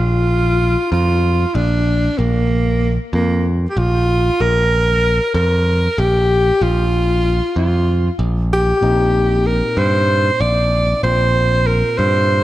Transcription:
Already playing: A#1 F4
0.92 F2 F4
1.55 A#1 D4
2.18 A#1 A#3
3.13 F2 A#3
3.70 G4
3.77 A#1 F4
4.40 A#1 A#4
5.34 F2 A#4
5.98 A#1 G4
6.61 A#1 F4
7.56 F2 F4
8.19 A#1
8.53 G4
8.81 A#1 A#2 A#3 C4 D#4
9.47 A#4
9.77 G2 C5
10.40 A#1 D5
11.03 A#1 A#2 A#3 C4 F4 C5
11.67 A#4
11.98 G2 C5

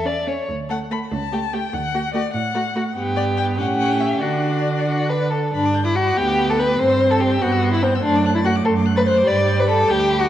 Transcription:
Already playing: E2 E5
0.05 C#4 D5
0.27 C#4 C#5
0.49 D2
0.69 A3 A4 F#5
0.90 A3 A4 B5
1.12 C#2 A5
1.32 A3 G4
1.53 A3 G4 G5
1.73 D2 F#5
1.94 A3 F#4
2.13 A3 F#4 D5
2.34 A2 F#5
2.54 A3 F#4
2.75 A3 F#4
2.95 G2 B3 G4
3.16 D5
3.37 G5
3.57 A2 C#4 G4 F#5
4.00 E5
4.21 D3 D4 F#4 D5
4.87 F#4
5.09 B4
5.31 A4
5.53 G2 D4 B5
5.65 D6
5.75 G6
5.85 E4 D6
5.96 F#4 B5
6.07 D6
6.16 D2 B3 G4 G6
6.27 D6
6.39 B5
6.49 A4 D6
6.58 B4 G6
6.68 D6
6.79 G2 C4 C5 C6
6.89 E6
7.00 G6
7.11 A4 E6
7.20 G4 C6
7.32 E6
7.41 G2 B3 F#4 G6
7.52 E6
7.64 C6
7.73 E4 E6
7.82 C4 G6
7.95 E6
8.03 F#2 A3 D4 C6
8.15 D6
8.25 F#6
8.35 E4 A6
8.45 F#4 F#6
8.56 D6
8.65 F#2 A4 C6
8.76 D6
8.86 F#6
8.96 B4 A6
9.07 C5 F#6
9.17 D6
9.26 G2 G3 D5 B5
9.36 D6
9.47 G6
9.57 B4 D6
9.68 A4 B5
9.79 D6
9.88 D2 G4 G6
9.99 D6
10.09 B5
10.19 F#4 D6

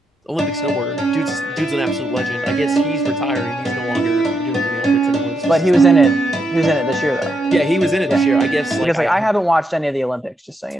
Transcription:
0.39 D4
0.68 D4
0.98 C#4
1.28 B3
1.57 E4
1.87 D4
2.17 B3
2.46 C#4
2.76 D4
3.05 D4
3.35 C#4
3.65 B3
3.95 E4
4.25 D4
4.54 B3
4.84 C#4
5.14 D4
5.44 D4
5.73 C#4
6.03 B3
6.33 E4
6.63 D4
6.92 B3
7.22 C#4
7.51 D4
7.81 D4
8.11 C#4
8.40 B3
8.71 E4

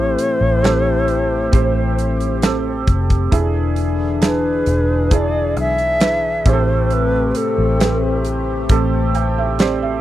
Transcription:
Already playing: A1 A2 E3 A3 C4 E4 G4 A4 C5
0.18 closed hi-hat
0.41 A1
0.63 C4 G4 A4, snare, closed hi-hat
1.08 closed hi-hat
1.52 A1 C4 G4 C5, kick, closed hi-hat
1.99 closed hi-hat
2.20 closed hi-hat
2.42 C4 G4 A4, snare, closed hi-hat
2.87 F1, kick, closed hi-hat
3.10 kick, closed hi-hat
3.31 E1 D3 E3 D4 E4 G#4, kick, closed hi-hat
3.76 closed hi-hat
4.22 D4 E4 G#4, snare, closed hi-hat
4.26 B4
4.66 E1, closed hi-hat
5.10 D4 E4 G#4, kick, closed hi-hat
5.15 D5
5.57 B1 E5, closed hi-hat
5.78 closed hi-hat
6.00 D4 E4 B4, snare, closed hi-hat
6.45 A1 A2 C3 A3 C4 G4 G#4 C5, kick, closed hi-hat
6.53 A4
6.90 B4, closed hi-hat
7.31 B4, closed hi-hat
7.37 A4
7.58 A1
7.79 C4 G4 B4, snare, closed hi-hat
8.25 closed hi-hat
8.69 A1 C4 G4 A4, kick, closed hi-hat
9.15 G5, closed hi-hat
9.38 E5
9.59 C4 G4 C5 D5, snare, closed hi-hat
9.82 E5

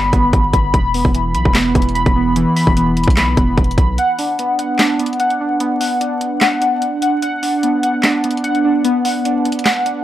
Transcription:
Already playing: G1 G3 B3 B5
0.13 G1 B3, kick, closed hi-hat
0.33 G1, kick, closed hi-hat
0.53 G1 B5, kick, closed hi-hat
0.74 E1 B5, kick, closed hi-hat
0.94 B3, open hi-hat
1.05 E1, kick
1.14 E3, closed hi-hat
1.35 B1 B5, closed hi-hat
1.45 E1, kick
1.55 B3, snare, clap, closed hi-hat
1.75 E1 E3, kick, closed hi-hat
1.82 closed hi-hat
1.89 closed hi-hat
1.95 B5, closed hi-hat
2.06 E1, kick, closed hi-hat
2.16 B3
2.36 E3, closed hi-hat
2.56 B5, open hi-hat
2.67 E1, kick
2.76 B3, closed hi-hat
2.97 closed hi-hat
3.03 closed hi-hat
3.08 B1, kick, closed hi-hat
3.17 B5, snare, clap, closed hi-hat
3.37 E1 B3, kick, closed hi-hat
3.58 E1, kick, closed hi-hat
3.64 closed hi-hat
3.71 closed hi-hat
3.78 B1 B5, kick, closed hi-hat
3.98 F#5, closed hi-hat
4.18 D4, open hi-hat
4.39 B3, closed hi-hat
4.59 F#5, closed hi-hat
4.79 D4, snare, clap, closed hi-hat
4.99 B3, closed hi-hat
5.06 closed hi-hat
5.13 closed hi-hat
5.20 F#5, closed hi-hat
5.30 closed hi-hat
5.41 D4
5.60 B3, closed hi-hat
5.80 F#5, open hi-hat
6.01 D4, closed hi-hat
6.21 closed hi-hat
6.41 F#5, snare, clap, closed hi-hat
6.61 D4, closed hi-hat
6.82 closed hi-hat
7.02 F#5, closed hi-hat
7.22 F#5, closed hi-hat
7.43 D4, open hi-hat
7.63 B3, closed hi-hat
7.83 F#5, closed hi-hat
8.03 D4, snare, clap, closed hi-hat
8.24 B3, closed hi-hat
8.31 closed hi-hat
8.37 closed hi-hat
8.44 F#5, closed hi-hat
8.55 closed hi-hat
8.64 D4
8.84 B3, closed hi-hat
9.05 F#5, open hi-hat
9.25 D4, closed hi-hat
9.45 closed hi-hat
9.52 closed hi-hat
9.59 closed hi-hat
9.65 F#5, snare, clap, closed hi-hat
9.86 D4, closed hi-hat

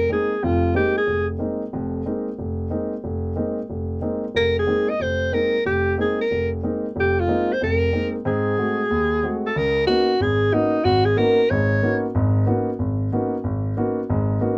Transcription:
0.10 G#3 A#3 C4 D#4 G#4
0.43 F1 F2 F4
0.74 G#3 A#3 C4 D#4 G4
0.97 G#4
1.07 F1
1.39 G#3 A#3 C4 D#4
1.73 F1 F2
2.06 G#3 A#3 C4 D#4
2.39 F1
2.70 G#3 A#3 C4 D#4
3.04 F1
3.36 G#3 A#3 C4 D#4
3.70 F1
4.01 G#3 A#3 C4 D#4
4.35 F1 A#4
4.59 G#4
4.67 G#3 A#3 C4 D#4
4.90 D#5
5.00 F1 C5
5.32 G#3 A#3 C4 D#4 A#4
5.66 F1 G4
5.98 G#3 A#3 C4 D#4 G#4
6.21 A#4
6.31 F1
6.63 G#3 A#3 C4 D#4
6.96 F1
7.00 G4
7.20 F4
7.28 G#3 A#3 C4 D#4
7.53 C5
7.61 F1 F2 A#4
7.93 G#3 A#3 C4 D#4
8.25 G#2 C4 G#4
8.58 G#3 A3 C4 F#4
8.91 D#2
9.23 G#3 A3 C4 F#4
9.46 A4
9.56 C#2 C#3 A#4
9.87 A#3 B3 C#4 D#4 F#4
10.20 G#1 G#4
10.53 A#3 B3 C#4 D#4 F#4
10.85 G#1 F#4
11.05 G#4
11.17 A#3 B3 C#4 D#4 F#4 A#4
11.50 G#1 G#2 C#5
11.82 A#3 B3 C#4 D#4 F#4
12.15 G#1 G#2
12.46 A#3 B3 C#4 D#4 F#4
12.79 G#1
13.12 A#3 B3 C#4 D#4 F#4
13.44 G#1
13.77 A#3 B3 C#4 D#4 F#4
14.10 G#1 G#2
14.41 A#3 B3 C#4 D#4 F#4

